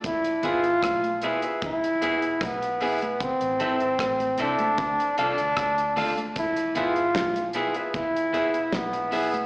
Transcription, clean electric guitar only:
\new Staff \with { instrumentName = "Clean electric guitar" } { \time 4/4 \key e \phrygian \tempo 4 = 76 r8 <b e' gis'>8 r8 <b e' gis'>8 r8 <b e' gis'>8 r8 <b e' gis'>8 | r8 <c' e' a'>8 r8 <c' e' a'>8 r8 <d' f' a'>8 r8 <d' f' a'>8 | r8 <b e' gis'>8 r8 <b e' gis'>8 r8 <b e' gis'>8 r8 <b e' gis'>8 | }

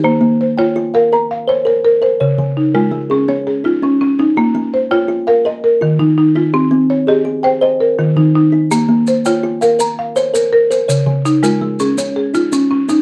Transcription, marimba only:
\new Staff \with { instrumentName = "Marimba" } { \time 12/8 \key bes \dorian \tempo 4. = 110 << { g'8 r8 c''8 des''4 f''8 bes''8 f''4 bes'4 c''8~ | c''8 r8 ees'8 f'4 aes'8 des''8 aes'4 des'4 ees'8~ | ees'8 r8 c''8 des''4 f''8 ees''8 bes'4 ees'4 f'8~ | f'8 r8 des''8 ees''4 g''8 ees''8 bes'4 ees'4. |
r4 c''8 des''4 f''8 bes''8 f''4 bes'4 c''8~ | c''8 r8 ees'8 f'4 aes'8 des''8 aes'4 des'4 ees'8 | } \\ { bes4 r8 f'4 bes'4 r8 des''4 bes'4 | des4 r8 aes4 des'4 r8 f'4 des'4 | bes4 r8 f'4 bes'8 r4 ees4 ees'4 | c'4 r8 g'4 c''8 r4 ees4 ees'4 |
bes4 r8 f'4 bes'4 r8 des''4 bes'4 | des4 r8 aes4 des'4 r8 f'4 des'4 | } >> }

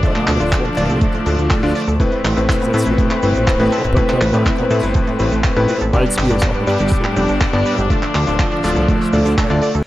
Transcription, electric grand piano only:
\new Staff \with { instrumentName = "Electric grand piano" } { \time 4/4 \key a \minor \tempo 4 = 122 <d a d' f' d''>8 r16 <d a d' f' d''>8. <d a d' f' d''>4 <d a d' f' d''>8. <d a d' f' d''>8 r16 | <a, a c' e' b'>8 r16 <a, a c' e' b'>8. <a, a c' e' b'>4 <a, a c' e' b'>8. <a, a c' e' b'>8 r16 | <a, a c' e' b'>8 r16 <a, a c' e' b'>8. <a, a c' e' b'>4 <a, a c' e' b'>8. <a, a c' e' b'>8 r16 | <g, b d' g' d''>8 r16 <g, b d' g' d''>8. <g, b d' g' d''>4 <g, b d' g' d''>8. <g, b d' g' d''>8 r16 |
<d a d' f' d''>8 r16 <d a d' f' d''>8. <d a d' f' d''>4 <d a d' f' d''>8. <d a d' f' d''>8 r16 | }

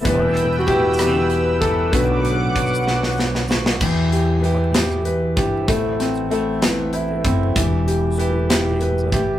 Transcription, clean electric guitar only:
\new Staff \with { instrumentName = "Clean electric guitar" } { \time 6/8 \key e \minor \tempo 4. = 64 <e, b, e g e' g'>4 <e g e' g'>8 <e, b, e g e' g'>4 <e g e' g'>8 | <b, fis b d' fis'>4 <fis b d' fis'>8 <b, fis b d' fis'>4 <b d' fis'>8 | <e, b, e g e' g'>4 <e g e' g'>8 <e, b, e g e' g'>4 <e g e' g'>8 | <a, e b c' e'>4 <e b c' e'>8 <a, e b c' e'>4 <b c' e'>8 |
<e, b, e g e' g'>4 <e g e' g'>8 <e, b, e g e' g'>4 <e g e' g'>8 | }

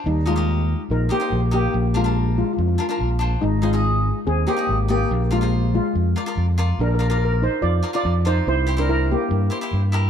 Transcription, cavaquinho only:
\new Staff \with { instrumentName = "Cavaquinho" } { \time 4/4 \key ees \major \tempo 4 = 143 r8 <ees' g' bes'>16 <ees' g' bes'>4 r8. <ees' g' c''>16 <ees' g' c''>8 r16 <ees' g' bes'>8 | r8 <d' f' bes'>16 <d' f' bes'>4 r8. <d' f' bes'>16 <d' f' bes'>8 r16 <d' f' c''>8 | r8 <ees' aes' c''>16 <ees' aes' ees''>4 r8. <ees' aes' c''>16 <ees' aes' ees''>8 r16 <ees' aes' d''>8 | r8 <f' bes' d''>16 <f' bes' c''>4 r8. <f' bes' d''>16 <f' bes' d''>8 r16 <f' bes' d''>8 |
r8 <f' bes' d''>16 <f' bes' d''>4 r8. <f' bes' d''>16 <f' bes' d''>8 r16 <f' bes' d''>8 | r8 <e' g' c''>16 <e' g' c''>4 r8. <e' g' c''>16 <e' g' c''>8 r16 <e' g' bes'>8 | }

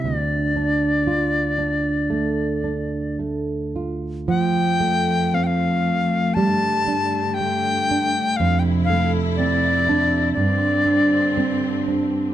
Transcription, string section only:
\new Staff \with { instrumentName = "String section" } { \clef bass \time 4/4 \key d \minor \tempo 4 = 58 << { r1 | a1 | e'2 c'2 | } \\ { r1 | <f, f>2 <g, d>2 | <f, c>2 <g, d>2 | } >> }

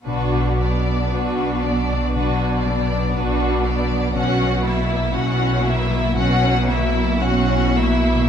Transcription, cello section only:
\new Staff \with { instrumentName = "Cello section" } { \clef bass \time 4/4 \key b \minor \tempo 4 = 59 b,4 b,4 b,4 b,4 | b,4 b,4 b,4 b,4 | }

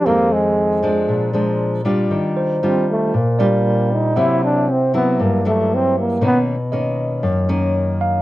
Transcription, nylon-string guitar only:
\new Staff \with { instrumentName = "Nylon-string guitar" } { \clef bass \time 4/4 \key f \mixolydian \tempo 4 = 117 << { <ees aes c'>4. <f aes d'>4 <f aes d'>4 <g d' f'>8~ | \key c \minor <g d' f'>4 <g d' f'>4 r8 <g d' f'>4. | <fis bes e'>4 r8 <fis bes e'>4 <fis bes e'>4. | <dis ais cis'>8 r8 <dis ais cis'>4. <dis ais cis'>4. | } \\ { f,2 bes,2 | ees2 bes,2 | c2 g,2 | b,2 fis,2 | } >> }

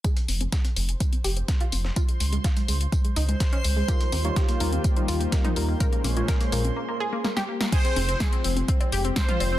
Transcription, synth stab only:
\new Staff \with { instrumentName = "Synth stab" } { \time 4/4 \key f \minor \tempo 4 = 125 r1 | r1 | <g ees' f' bes'>16 r8 <g ees' f' des''>8. <g ees' f' bes'>16 r8 <g ees' f' c''>8. <g ees' f' bes'>16 r16 <g ees' f' bes'>16 r16 | <bes, aes des' f' bes'>16 r8 <bes, aes des' f' des''>8. <bes, aes des' f' bes'>16 r2 r16 |
r1 | }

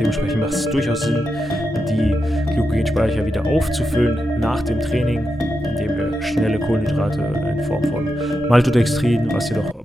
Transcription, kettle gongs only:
<<
  \new Staff \with { instrumentName = "Kettle gongs" } { \time 4/4 \tempo 4 = 123 << { r4 ees'8 r4. ees'8 r8 | r4 ees'8 r4. ees'8 r8 | r4 ees'8 r4. ees'8 r8 | r4 ees'8 r4. ees'8 r8 |
r4 ees'8 r4. ees'8 r8 | } \\ { d'2. r4 | d'2. r4 | d'2. r4 | d'2. r4 |
d'2. r4 | } >> }
  \new Staff \with { instrumentName = "Kettle gongs" } { \clef bass \time 4/4 << { d4 r4 d2~ | d4 r2. | r2 d2~ | d4 r4 d2~ |
d4 r4 d2 | } \\ { r1 | d,1~ | d,2 r2 | r1 |
r1 | } >> }
>>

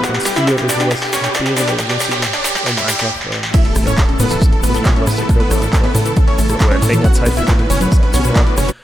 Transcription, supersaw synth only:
\new Staff \with { instrumentName = "Supersaw synth" } { \time 4/4 \key a \mixolydian \tempo 4 = 137 <fis' fis''>16 g'16 g'16 <e' e''>16 g'16 g'16 <d' d''>16 g'16 g'16 g'16 <cis' cis''>16 g'16 <d' d''>16 g'16 <d' d''>16 g'16 | g'16 <d' d''>16 g'16 g'16 g'16 <d' d''>16 g'16 g'16 g'16 <e' e''>16 g'16 g'16 r4 | <e' e''>16 a'16 a'16 <cis' cis''>16 a'16 a'16 <b b'>16 a'16 a'16 a'16 <b b'>16 a'16 <cis' cis''>16 a'16 <b b'>16 a'16 | a'16 <b b'>16 a'16 a'16 a'16 <b b'>16 a'16 a'16 a'16 <cis' cis''>16 a'16 a'16 a'16 <cis' cis''>16 a'16 a'16 |
<fis' fis''>16 b'16 b'16 <e' e''>16 b'16 b'16 <cis' cis''>16 b'16 b'16 b'16 <cis' cis''>16 b'16 <d' d''>16 b'16 <cis' cis''>16 b'16 | }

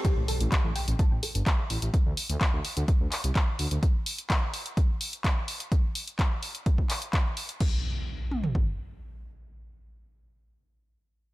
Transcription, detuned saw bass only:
\new Staff \with { instrumentName = "Detuned saw bass" } { \clef bass \time 4/4 \key a \minor \tempo 4 = 127 r16 a,,16 r16 a,,16 r16 a,,16 r16 a,,16 r16 a,,16 r16 g,,16 r8 a,,16 a,,16 | r16 d,16 r16 d,16 r16 d,16 r16 d,16 r16 d,16 r16 c,16 r8 d,16 d,16 | r1 | r1 |
r1 | r1 | }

